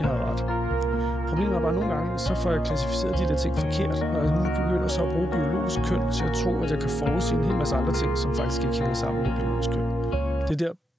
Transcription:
<<
  \new Staff \with { instrumentName = "Soft synth lead" } { \time 4/4 \key bes \minor \tempo 4 = 69 c''8 bes'4. c''8 ees''8 des''8 c''8 | des''8 ees''4 des''8 des''4 bes'8 aes'8~ | aes'4. bes'2 des''8 | }
  \new Staff \with { instrumentName = "Clean electric guitar" } { \time 4/4 \key bes \minor bes,8 f'4 des'8 f'8 des'8 f'8 des'8 | ees8 ges'8 bes'8 des'8 ges'8 des'8 ges'8 des'8 | bes,8 c'8 f'8 des'8 c'8 des'4 des'8 | }
  \new Staff \with { instrumentName = "Analog synth pad" } { \time 4/4 \key bes \minor << { <bes, f'>1 | <ees ges'>1 | <bes, f'>1 | } \\ { bes1~ | bes1~ | bes1 | } >> }
  \new Staff \with { instrumentName = "Grand piano" } { \time 4/4 \key bes \minor bes8 f'8 bes4 f'2 | ees8 bes8 ges'4 bes2 | bes8 f'8 bes4 f'2 | }
  \new Staff \with { instrumentName = "Fretless electric bass" } { \clef bass \time 4/4 \key bes \minor bes,,8. c,4.~ c,16 bes,,4 des,8 | ees,8. des,4.~ des,16 bes,,4. | bes,,8. c,4.~ c,16 bes,,4 des,8 | }
>>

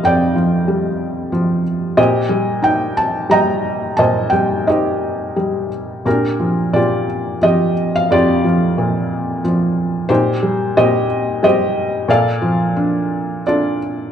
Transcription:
<<
  \new Staff \with { instrumentName = "Felt piano" } { \time 3/4 \key bes \major \tempo 4 = 90 << { g''2~ g''8 r8 | ees''4 g''8 a''8 bes''4 | a''8 g''8 ees''4. r8 | bes'4 d''4 ees''8. f''16 |
d''2 r4 | c''4 ees''4 ees''4 | f''2 d''4 | } \\ { d''2~ d''8 r8 | <g' c''>4. r8 <ees'' g''>4 | <c'' ees''>4 <g' c''>4. r8 | <d' g'>4 <f' g'>4 g'4 |
<f' g'>2 r4 | <ees' g'>4 <g' c''>4 <g' c''>4 | <a' d''>2 <d' a'>4 | } >> }
  \new Staff \with { instrumentName = "Felt piano" } { \clef bass \time 3/4 \key bes \major <f, f>8 f8 g4 f4 | bes,8 g8 ees'4 g4 | bes,8 g8 ees'4 g4 | bes,8 f8 bes,4 f4 |
f,8 f8 bes,4 f4 | bes,8 g8 bes,4 g4 | bes,8 f8 d'4 f'4 | }
>>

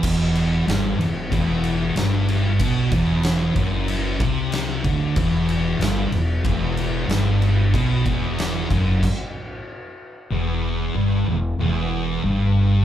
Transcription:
<<
  \new Staff \with { instrumentName = "Distorted electric guitar" } { \clef bass \time 4/4 \key e \minor \tempo 4 = 93 e,4 g,8 e,8 e,4 g,4 | b,8 e,4 fis,4 c4 d8 | e,4 g,8 e,8 e,4 g,4 | b,8 e,4 fis,8 r2 |
e,4 g,8 e,8 e,4 g,4 | }
  \new Staff \with { instrumentName = "Distorted electric guitar" } { \clef bass \time 4/4 \key e \minor e,4 g,8 e,8 e,4 g,4 | b,8 e,4 fis,4 c4 d8 | e,4 g,8 e,8 e,4 g,4 | b,8 e,4 fis,8 r2 |
e,4 g,8 e,8 e,4 g,4 | }
  \new Staff \with { instrumentName = "Upright bass" } { \clef bass \time 4/4 \key e \minor e,,4 g,,8 e,,8 e,,4 g,,4 | b,,8 e,,4 fis,,4 c,4 d,8 | e,,4 g,,8 e,,8 e,,4 g,,4 | b,,8 e,,4 fis,,8 r2 |
e,,4 g,,8 e,,8 e,,4 g,,4 | }
  \new DrumStaff \with { instrumentName = "Drums" } \drummode { \time 4/4 <cymc bd>8 cymc8 <cymc sn>8 cymc8 <cymc bd>8 cymc8 <cymc sn>8 cymc8 | <cymc bd>8 <cymc bd>8 <cymc sn>8 <cymc bd>8 cymc8 <cymc bd>8 <cymc sn>8 <cymc bd>8 | <cymc bd>8 cymc8 <cymc sn>8 cymc8 <cymc bd>8 cymc8 <cymc sn>8 cymc8 | <cymc bd>8 <cymc bd>8 <cymc sn>8 <cymc bd>8 <cymc bd>4 r4 |
r4 r4 r4 r4 | }
>>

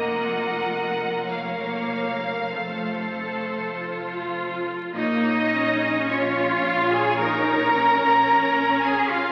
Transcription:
<<
  \new Staff \with { instrumentName = "Violin section" } { \time 4/4 \key bes \minor \tempo 4 = 52 ges''4 f''2 r4 | des''1 | }
  \new Staff \with { instrumentName = "Violin section" } { \time 4/4 \key bes \minor << { ees''4 des''4 c''2 | ees''4 des''8 f''16 aes''16 bes''4. aes''16 f''16 | } \\ { bes'2 a'2 | r1 | } >> }
  \new Staff \with { instrumentName = "Cello section" } { \time 4/4 \key bes \minor f,1 | ees'4 des'8 f'16 aes'16 bes'4. aes'16 f'16 | }
  \new Staff \with { instrumentName = "Viola section" } { \time 4/4 \key bes \minor <bes f'>4 bes4 a4 f'4 | bes8 des'8 f'4 ees'8 des'4. | }
  \new Staff \with { instrumentName = "Double bass section" } { \clef bass \time 4/4 \key bes \minor f,,1 | bes,,1 | }
>>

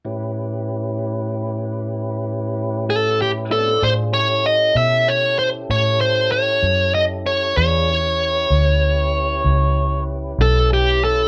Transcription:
<<
  \new Staff \with { instrumentName = "Lead electric guitar" } { \time 12/8 \key a \mixolydian \tempo 4. = 64 r1 r8 a'8 g'8 a'8 | c''8 cis''8 dis''8 e''8 cis''8 c''8 cis''8 c''8 cis''4 dis''8 cis''8 | cis''1 r8 a'8 g'8 a'8 | }
  \new Staff \with { instrumentName = "Tonewheel organ" } { \time 12/8 \key a \mixolydian <a, cis' e' g' b'>1. | <a b c' d' e' f' g' gis' a' b' c'' d''>8 <cis' e' g' a'>1~ <cis' e' g' a'>4. | <d' f' gis' b'>8 <cis' e' g' b'>1~ <cis' e' g' b'>4. | }
  \new Staff \with { instrumentName = "Fingered electric bass" } { \clef bass \time 12/8 \key a \mixolydian r1. | a,4. b,4. a,4. fis,4. | e,4. d,4. cis,4. b,,4. | }
>>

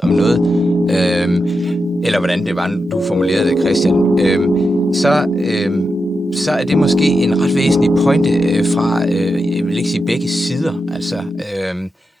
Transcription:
\new Staff \with { instrumentName = "Tine electric piano" } { \time 4/4 \key des \major \tempo 4 = 63 << { r2. <f' des''>16 <des' bes'>16 <c' aes'>16 <aes f'>16~ | <aes f'>16 r2. r8. | r1 | } \\ { <f bes des' ees' aes'>1 | <ges bes des' f' aes'>2. <ges bes des' fes' aes'>4 | <f a cis' ees' gis'>1 | } >> }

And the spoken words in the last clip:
om noget, øh, eller hvordan det var, du formulerede det, Christian, øh, så, øh, så er det måske en ret væsentlig pointe øh, fra, øh, jeg vil ikke sige begge sider. Altså, øhm,